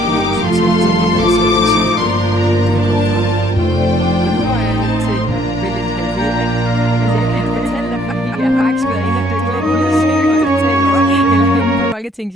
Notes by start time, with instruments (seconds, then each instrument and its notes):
Already playing: double bass section G1, cello section G2, viola section A#3, french horn section A#3 G4, violin section G4 G5 D6
0.05 viola section D#4
0.42 double bass section F1, cello section F2, french horn section A3 F4, viola section A3 F4, violin section A4 F5 C6
0.82 viola section G3
1.20 double bass section A1, cello section A2, viola section F3 F4, violin section C5 D6
1.60 viola section D#4
1.98 double bass section G1, cello section G2, french horn section A#3, viola section D4, violin section A#4 D5 C6
2.37 violin section A#5
2.75 viola section D4, violin section A#4 D5 A5
3.16 viola section F4
3.56 double bass section F1, timpani F2, cello section F2, french horn section A3 D#4, viola section A3 F4, violin section C5 D5 G5
4.00 viola section D4
4.41 double bass section A1, cello section A2, viola section C4 D#4, violin section C5
4.84 violin section A5
5.06 violin section C6
5.27 double bass section A#1, timpani A#2, cello section A#2, french horn section A#3 D4, viola section A#3 D4, violin section F4 D5 A#5
6.18 oboe G5
6.65 oboe F5
7.08 oboe D#5
7.96 oboe D5
8.38 cello section C4, french horn section C4, oboe C5, flute section C6
8.81 double bass section F#2, french horn section C#4, cello section C#4, violin section C#4 A#4, oboe C#5, flute section C#6
9.02 violin section A#3 F#4
9.23 violin section C#4 A#4
9.42 violin section A#3 F#4
9.62 double bass section F#2, violin section C#4 A#4, french horn section D#4, cello section D#4, oboe D#5, flute section D#6
9.83 violin section A#3 F#4
10.04 violin section C#4 A#4
10.24 violin section A#3 F#4
10.42 double bass section F#2, violin section C#4 A#4, french horn section C#4, cello section C#4, viola section C#5, oboe C#5, flute section C#6
10.62 violin section A#3 F#4
10.81 violin section C#4 A#4
11.00 violin section A#3 F#4
11.20 double bass section F#2, violin section C#4 A#4, viola section A#4
11.40 violin section A#3 F#4
11.59 cello section A#3, french horn section A#3, violin section C#4 A#4, oboe A#4, viola section C#5, flute section A#5
11.78 violin section A#3 F#4